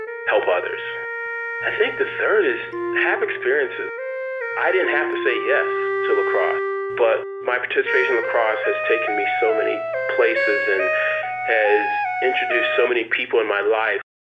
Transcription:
0.07 2.69 A#4 medium
2.73 3.16 F4 medium
3.14 3.58 G4 soft
3.56 4.00 A#4 medium
3.98 4.43 C5 medium
4.41 4.86 A#4 medium
4.85 5.28 F4 medium
5.29 7.55 G4 medium
7.85 8.24 A#4 medium
8.23 8.66 C5 medium
8.64 9.09 D#5 medium
9.08 9.51 F#5 loud
9.49 9.96 E5 medium
9.94 10.35 C5 medium
10.36 10.81 C#5 loud
10.80 11.22 D#5 medium
11.23 11.67 F#5 medium
11.65 12.07 G#5 medium
12.05 12.52 F#5 medium
12.50 12.88 D#5 medium

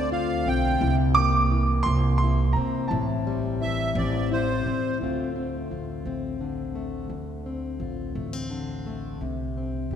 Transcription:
0.00 0.43 D2 loud
0.00 0.82 D2 medium
0.00 0.82 D3 medium
0.00 0.78 A3 medium
0.00 0.47 C4 medium
0.00 0.11 F4 medium
0.00 0.41 A5 medium
0.12 0.77 F4 medium
0.12 0.48 F5 medium
0.46 0.79 B1 medium
0.46 1.20 C4 medium
0.46 0.96 G5 loud
0.81 1.82 C2 loud
0.81 1.51 C3 medium
0.81 2.21 E4 medium
1.15 2.87 A#3 medium
1.15 1.81 D6 loud
1.51 2.87 E3 medium
1.83 2.52 C2 loud
1.83 2.16 C6 loud
1.88 2.56 C4 medium
2.18 2.52 C6 medium
2.23 2.88 E4 medium
2.53 2.89 C3 medium
2.53 3.96 C4 medium
2.53 2.87 A#5 medium
2.88 3.92 A1 loud
2.88 5.01 A2 medium
2.88 4.30 E4 medium
2.88 4.25 A5 medium
3.27 5.01 G3 medium
3.61 4.97 E3 medium
3.61 3.97 E5 loud
3.95 4.62 A1 loud
3.95 4.66 C4 soft
3.95 4.29 D5 medium
4.32 4.97 E4 medium
4.32 4.98 C5 medium
4.66 4.99 A1 medium
4.66 4.97 C4 medium
5.01 5.67 D2 medium
5.01 7.09 D2 medium
5.01 6.40 D3 soft
5.01 6.74 A3 soft
5.01 5.36 C4 soft
5.01 5.71 F4 soft
5.36 6.06 C4 soft
5.71 6.04 A1 medium
5.71 7.07 F4 soft
6.05 7.07 A1 medium
6.05 7.13 C4 soft
6.41 8.49 D3 medium
6.75 7.07 A3 soft
7.09 7.77 D2 medium
7.09 9.21 D2 soft
7.46 8.15 C4 soft
7.80 8.14 A1 medium
7.80 9.17 F4 soft
8.15 9.17 A1 medium
8.15 8.33 A3 soft
8.33 9.21 C4 soft
8.50 9.21 D3 medium
8.86 9.17 A3 soft
9.21 9.88 C2 medium
9.21 9.96 C3 medium
9.58 9.96 C4 medium
9.91 9.96 G2 medium

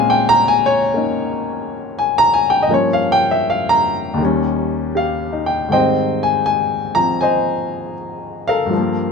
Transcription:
0.00 2.69 A#2 medium
0.00 2.69 G#3 medium
0.00 2.70 C4 medium
0.00 0.94 C#4 medium
0.00 2.71 F5 medium
0.00 0.18 G#5 loud
0.10 0.27 G5 medium
0.29 0.42 A#5 loud
0.48 0.71 G#5 loud
0.66 0.83 C#5 medium
0.94 2.69 A#3 soft
0.94 2.70 C#4 soft
0.94 2.71 D#4 medium
1.99 2.21 G#5 medium
2.18 2.44 A#5 loud
2.34 2.38 G#5 medium
2.50 2.64 G5 medium
2.63 2.70 D#5 medium
2.67 4.19 G2 soft
2.67 4.20 F3 medium
2.67 4.20 A#3 soft
2.72 4.21 C#4 medium
2.72 2.97 C#5 medium
2.93 3.19 F5 medium
3.12 3.28 G5 loud
3.31 3.44 E5 medium
3.50 3.72 F5 medium
3.69 3.85 A#5 loud
4.14 5.67 D#2 medium
4.14 5.68 D#3 medium
4.21 5.70 G3 medium
4.21 5.73 C#4 medium
4.95 5.54 G4 soft
4.95 5.44 F5 medium
5.33 5.85 D#4 medium
5.46 5.71 G5 medium
5.68 8.70 G#2 soft
5.68 8.71 D#3 soft
5.68 8.72 G3 soft
5.68 6.24 G5 medium
5.73 6.97 C4 medium
5.73 7.18 C5 medium
5.73 7.18 D#5 medium
6.23 6.44 G#5 medium
6.46 6.93 G#5 medium
6.95 8.68 F3 soft
6.95 8.72 C4 soft
6.95 7.21 A#5 medium
7.21 8.68 C5 medium
7.21 8.68 D#5 medium
7.21 7.92 G#5 medium
8.48 9.12 A4 medium
8.48 9.12 A#4 medium
8.48 9.12 F5 medium
8.66 9.12 G2 medium
8.66 9.12 F3 soft
8.73 9.12 G3 soft
8.73 9.12 A#3 medium

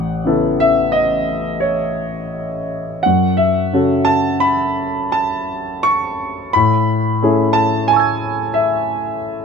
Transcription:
0.00 0.23 A1 soft
0.00 0.59 F#5 medium
0.25 3.00 C#3 soft
0.25 3.01 B3 soft
0.25 3.01 E4 soft
0.25 3.01 A4 soft
0.60 0.94 E5 medium
0.92 1.62 D#5 medium
1.60 2.68 C#5 soft
3.03 3.72 F#2 soft
3.03 3.38 F#5 medium
3.37 4.07 E5 medium
3.73 6.50 C#3 soft
3.73 6.50 C#4 soft
3.73 6.50 F#4 soft
3.73 6.50 A4 soft
4.05 4.41 A5 medium
4.40 5.13 B5 medium
5.12 5.84 A5 medium
5.83 6.53 C#6 medium
6.53 7.20 A2 soft
6.53 7.55 B5 medium
7.22 9.44 A3 soft
7.22 9.44 C#4 soft
7.22 9.44 E4 soft
7.22 9.44 G#4 soft
7.53 7.88 A5 medium
7.88 8.57 G#5 medium
7.88 9.44 A5 soft
7.93 9.44 C#6 soft
7.93 9.44 E6 soft
7.99 9.44 G#6 soft
8.54 9.44 E5 medium

